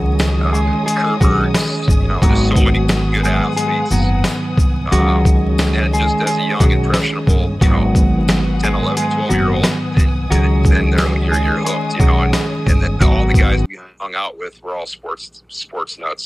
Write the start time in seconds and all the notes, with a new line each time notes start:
Already playing: C#2 D#3 F#3 G#3 C#4 F#4 G#4 C#5 D#5 G#5 D#6
0.19 cross-stick, snare, closed hi-hat, tambourine
0.53 G#3 G#4, shaker
0.86 G#3 G#4, closed hi-hat
1.20 B1 D#3 F#3 G#3 C#4 F#4 G#4, kick, shaker
1.54 cross-stick, snare, closed hi-hat, tambourine
1.88 G1, kick, shaker
2.20 G#1 G#2 D#3 F#3 B3 F#4 B4 F#5, kick, closed hi-hat
2.55 G#2 D#3 F#3 B3, kick, closed hi-hat, shaker
2.88 cross-stick, snare, closed hi-hat, tambourine
3.23 G#3 G#4, shaker
3.56 G#3 G#4, closed hi-hat
3.90 F#1 G#2 D#3 F#3 B3 F#4, shaker
4.24 cross-stick, snare, closed hi-hat, tambourine
4.58 C2, kick, shaker
4.91 C#2 D#3 F#3 G#3 C#4 F#4 G#4 C#5 D#5, closed hi-hat
5.25 D#3 G#3 C#4 G#4, kick, closed hi-hat, shaker
5.58 cross-stick, snare, closed hi-hat, tambourine
5.93 G#3 G#4, shaker
6.26 G#3 G#4, closed hi-hat
6.60 B1 D#3 F#3 G#3 C#4 F#4 G#4, kick, closed hi-hat, shaker
6.94 cross-stick, snare, closed hi-hat, tambourine
7.27 G1, kick, shaker
7.61 G#1 G#2 D#3 F#3 B3 F#4 B4 F#5 G#5 D#6, kick, closed hi-hat
7.94 G#2 D#3 F#3 B3, kick, closed hi-hat, shaker
8.28 cross-stick, snare, closed hi-hat, tambourine
8.63 G#3 G#4, shaker
8.97 G#3 G#4, closed hi-hat
9.29 F#1 G#2 D#3 F#3 B3 F#4, shaker
9.64 cross-stick, snare, closed hi-hat, tambourine
9.97 C2, kick, shaker
10.30 C#2 D#3 F#3 G#3 C#4 F#4 G#4 C#5 D#5, closed hi-hat
10.64 D#3 G#3 C#4 G#4, kick, closed hi-hat, shaker
10.98 cross-stick, snare, closed hi-hat, tambourine
11.31 G#3 G#4, shaker
11.65 G#3 G#4, closed hi-hat
11.99 B1 D#3 F#3 G#3 C#4 F#4 G#4, kick, shaker
12.33 cross-stick, snare, closed hi-hat, tambourine
12.67 G1, kick, shaker
12.99 G#1 G#2 D#3 F#3 B3 F#4 B4 F#5, kick, closed hi-hat
13.34 G#2 D#3 F#3 B3, kick, closed hi-hat, shaker